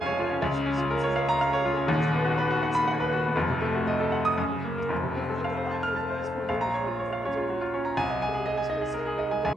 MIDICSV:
0, 0, Header, 1, 2, 480
1, 0, Start_track
1, 0, Key_signature, -5, "minor"
1, 0, Tempo, 488998
1, 408, Time_signature, 3, 2, 24, 8
1, 3297, Tempo, 519931
1, 6657, Tempo, 488998
1, 9147, End_track
2, 0, Start_track
2, 0, Title_t, "Grand piano"
2, 0, Program_c, 0, 0
2, 0, Control_c, 0, 64, 127
2, 0, Note_on_c, 0, 29, 90
2, 0, Note_on_c, 0, 41, 90
2, 0, Note_on_c, 0, 53, 68
2, 0, Note_on_c, 0, 61, 81
2, 0, Note_on_c, 0, 65, 73
2, 0, Note_on_c, 0, 68, 84
2, 0, Note_on_c, 0, 73, 83
2, 0, Note_on_c, 0, 77, 92
2, 0, Note_on_c, 0, 80, 119
2, 60, Note_off_c, 0, 73, 0
2, 60, Note_on_c, 0, 73, 89
2, 131, Note_off_c, 0, 77, 0
2, 188, Note_off_c, 0, 65, 0
2, 188, Note_on_c, 0, 65, 81
2, 246, Note_off_c, 0, 73, 0
2, 292, Note_off_c, 0, 61, 0
2, 292, Note_on_c, 0, 61, 74
2, 363, Note_off_c, 0, 29, 0
2, 369, Note_off_c, 0, 41, 0
2, 369, Note_off_c, 0, 65, 0
2, 409, Note_off_c, 0, 61, 0
2, 415, Note_on_c, 0, 37, 105
2, 425, Control_c, 0, 64, 0
2, 431, Note_off_c, 0, 80, 0
2, 433, Note_off_c, 0, 68, 0
2, 434, Note_off_c, 0, 53, 0
2, 535, Note_on_c, 0, 49, 79
2, 563, Control_c, 0, 64, 127
2, 646, Note_on_c, 0, 61, 84
2, 719, Note_off_c, 0, 49, 0
2, 766, Note_on_c, 0, 65, 81
2, 835, Note_off_c, 0, 61, 0
2, 888, Note_on_c, 0, 70, 92
2, 955, Note_off_c, 0, 65, 0
2, 1018, Note_on_c, 0, 73, 87
2, 1078, Note_off_c, 0, 70, 0
2, 1137, Note_on_c, 0, 77, 92
2, 1204, Note_off_c, 0, 73, 0
2, 1262, Note_on_c, 0, 82, 115
2, 1324, Note_off_c, 0, 77, 0
2, 1384, Note_on_c, 0, 77, 93
2, 1447, Note_off_c, 0, 82, 0
2, 1504, Note_on_c, 0, 73, 92
2, 1567, Note_off_c, 0, 77, 0
2, 1623, Note_on_c, 0, 65, 88
2, 1686, Note_off_c, 0, 73, 0
2, 1736, Note_on_c, 0, 61, 76
2, 1805, Note_off_c, 0, 65, 0
2, 1808, Note_off_c, 0, 37, 0
2, 1837, Note_on_c, 0, 27, 99
2, 1849, Note_off_c, 0, 61, 0
2, 1850, Note_on_c, 0, 39, 109
2, 1860, Control_c, 0, 64, 0
2, 1971, Note_on_c, 0, 51, 77
2, 2037, Control_c, 0, 64, 127
2, 2087, Note_on_c, 0, 59, 86
2, 2160, Note_off_c, 0, 51, 0
2, 2205, Note_on_c, 0, 66, 86
2, 2279, Note_off_c, 0, 59, 0
2, 2334, Note_on_c, 0, 71, 94
2, 2399, Note_off_c, 0, 66, 0
2, 2459, Note_on_c, 0, 66, 93
2, 2525, Note_off_c, 0, 71, 0
2, 2581, Note_on_c, 0, 78, 89
2, 2648, Note_off_c, 0, 66, 0
2, 2698, Note_on_c, 0, 83, 112
2, 2770, Note_off_c, 0, 78, 0
2, 2823, Note_on_c, 0, 78, 90
2, 2890, Note_off_c, 0, 83, 0
2, 2945, Note_on_c, 0, 71, 91
2, 3013, Note_off_c, 0, 78, 0
2, 3069, Note_on_c, 0, 66, 88
2, 3134, Note_off_c, 0, 71, 0
2, 3188, Note_on_c, 0, 59, 73
2, 3255, Note_off_c, 0, 27, 0
2, 3256, Note_off_c, 0, 66, 0
2, 3261, Note_off_c, 0, 39, 0
2, 3297, Note_on_c, 0, 29, 94
2, 3302, Note_off_c, 0, 59, 0
2, 3304, Note_on_c, 0, 41, 91
2, 3313, Control_c, 0, 64, 0
2, 3424, Note_on_c, 0, 48, 79
2, 3483, Control_c, 0, 64, 127
2, 3535, Note_on_c, 0, 57, 84
2, 3603, Note_off_c, 0, 48, 0
2, 3652, Note_on_c, 0, 66, 74
2, 3718, Note_off_c, 0, 57, 0
2, 3772, Note_on_c, 0, 75, 88
2, 3836, Note_off_c, 0, 66, 0
2, 3889, Note_on_c, 0, 69, 82
2, 3957, Note_off_c, 0, 75, 0
2, 4001, Note_on_c, 0, 78, 80
2, 4075, Note_off_c, 0, 69, 0
2, 4120, Note_on_c, 0, 87, 105
2, 4192, Note_off_c, 0, 78, 0
2, 4211, Note_off_c, 0, 29, 0
2, 4214, Note_off_c, 0, 41, 0
2, 4237, Note_on_c, 0, 42, 91
2, 4240, Note_off_c, 0, 87, 0
2, 4259, Control_c, 0, 64, 0
2, 4370, Note_on_c, 0, 49, 67
2, 4410, Control_c, 0, 64, 127
2, 4484, Note_on_c, 0, 58, 66
2, 4560, Note_off_c, 0, 49, 0
2, 4611, Note_on_c, 0, 70, 78
2, 4679, Note_off_c, 0, 58, 0
2, 4711, Note_off_c, 0, 42, 0
2, 4712, Note_on_c, 0, 29, 78
2, 4720, Note_on_c, 0, 41, 82
2, 4730, Note_off_c, 0, 70, 0
2, 4747, Control_c, 0, 64, 0
2, 4843, Note_on_c, 0, 48, 56
2, 4923, Control_c, 0, 64, 127
2, 4963, Note_on_c, 0, 60, 68
2, 5041, Note_off_c, 0, 48, 0
2, 5087, Note_on_c, 0, 69, 66
2, 5161, Note_off_c, 0, 60, 0
2, 5222, Note_on_c, 0, 77, 75
2, 5284, Note_off_c, 0, 69, 0
2, 5339, Note_on_c, 0, 72, 70
2, 5412, Note_off_c, 0, 77, 0
2, 5467, Note_on_c, 0, 81, 67
2, 5532, Note_off_c, 0, 72, 0
2, 5579, Note_on_c, 0, 89, 91
2, 5656, Note_off_c, 0, 81, 0
2, 5700, Note_on_c, 0, 81, 69
2, 5773, Note_off_c, 0, 89, 0
2, 5827, Note_on_c, 0, 72, 66
2, 5896, Note_off_c, 0, 81, 0
2, 5957, Note_on_c, 0, 69, 57
2, 6021, Note_off_c, 0, 72, 0
2, 6070, Note_on_c, 0, 60, 51
2, 6143, Note_off_c, 0, 29, 0
2, 6146, Note_off_c, 0, 69, 0
2, 6147, Note_off_c, 0, 41, 0
2, 6186, Note_on_c, 0, 77, 75
2, 6189, Note_off_c, 0, 60, 0
2, 6189, Note_on_c, 0, 34, 78
2, 6204, Control_c, 0, 64, 0
2, 6298, Note_on_c, 0, 82, 84
2, 6357, Control_c, 0, 64, 127
2, 6376, Note_off_c, 0, 77, 0
2, 6418, Note_on_c, 0, 73, 70
2, 6491, Note_off_c, 0, 82, 0
2, 6535, Note_on_c, 0, 65, 65
2, 6608, Note_off_c, 0, 73, 0
2, 6653, Note_on_c, 0, 73, 67
2, 6727, Note_off_c, 0, 65, 0
2, 6782, Note_on_c, 0, 77, 73
2, 6850, Note_off_c, 0, 73, 0
2, 6907, Note_on_c, 0, 61, 68
2, 6907, Note_on_c, 0, 73, 76
2, 6974, Note_off_c, 0, 77, 0
2, 7025, Note_on_c, 0, 65, 66
2, 7096, Note_off_c, 0, 61, 0
2, 7096, Note_off_c, 0, 73, 0
2, 7146, Note_on_c, 0, 66, 64
2, 7215, Note_off_c, 0, 65, 0
2, 7261, Note_on_c, 0, 65, 71
2, 7263, Note_off_c, 0, 66, 0
2, 7382, Note_on_c, 0, 61, 66
2, 7384, Note_on_c, 0, 73, 70
2, 7453, Note_off_c, 0, 65, 0
2, 7491, Note_on_c, 0, 82, 74
2, 7574, Note_off_c, 0, 61, 0
2, 7575, Note_off_c, 0, 73, 0
2, 7583, Note_off_c, 0, 34, 0
2, 7612, Note_on_c, 0, 80, 105
2, 7613, Note_on_c, 0, 36, 85
2, 7616, Note_off_c, 0, 82, 0
2, 7639, Control_c, 0, 64, 0
2, 7739, Note_on_c, 0, 75, 76
2, 7808, Note_off_c, 0, 80, 0
2, 7814, Control_c, 0, 64, 127
2, 7858, Note_on_c, 0, 80, 90
2, 7932, Note_off_c, 0, 75, 0
2, 7973, Note_on_c, 0, 68, 77
2, 8051, Note_off_c, 0, 80, 0
2, 8089, Note_on_c, 0, 75, 93
2, 8169, Note_off_c, 0, 68, 0
2, 8203, Note_on_c, 0, 80, 81
2, 8287, Note_off_c, 0, 75, 0
2, 8321, Note_on_c, 0, 63, 78
2, 8324, Note_on_c, 0, 75, 90
2, 8404, Note_off_c, 0, 80, 0
2, 8438, Note_on_c, 0, 68, 78
2, 8522, Note_off_c, 0, 63, 0
2, 8523, Note_off_c, 0, 75, 0
2, 8561, Note_on_c, 0, 70, 71
2, 8640, Note_off_c, 0, 68, 0
2, 8685, Note_on_c, 0, 68, 78
2, 8690, Note_off_c, 0, 70, 0
2, 8800, Note_on_c, 0, 63, 75
2, 8803, Note_on_c, 0, 75, 83
2, 8883, Note_off_c, 0, 68, 0
2, 8929, Note_on_c, 0, 80, 75
2, 9001, Note_off_c, 0, 63, 0
2, 9002, Note_off_c, 0, 75, 0
2, 9014, Note_off_c, 0, 36, 0
2, 9047, Note_off_c, 0, 80, 0
2, 9062, Note_on_c, 0, 37, 90
2, 9062, Note_on_c, 0, 80, 86
2, 9078, Control_c, 0, 64, 0
2, 9147, Note_off_c, 0, 37, 0
2, 9147, Note_off_c, 0, 80, 0
2, 9147, End_track
0, 0, End_of_file